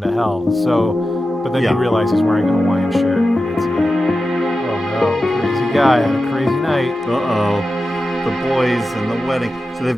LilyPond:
<<
  \new Staff \with { instrumentName = "Nylon-string guitar" } { \time 4/4 \key f \phrygian \tempo 4 = 145 f'8 f'8 ees'8. f'2~ f'16 | ges'8 f'8 ees'8. des'4~ des'16 des'8 bes8 | f'8 f'8 ees'8. f'2~ f'16 | bes'8 ges'8 f'8. f'16 ees'8 des'4 f'8 |
f'2. r4 | r1 | }
  \new Staff \with { instrumentName = "String section" } { \time 4/4 \key f \phrygian << { aes'1~ | aes'1 | aes'1~ | aes'1 |
<f c' aes'>1~ | <f c' aes'>1 | } \\ { <f c'>1 | <ges bes>1 | <f c'>1 | <des bes>1 |
r1 | r1 | } >> }
>>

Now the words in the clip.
to hell. So, but then Yeah. you realize he's wearing a Hawaiian shirt, and it's a oh no, crazy guy had a crazy night. uh-oh the boys and the wedding so they've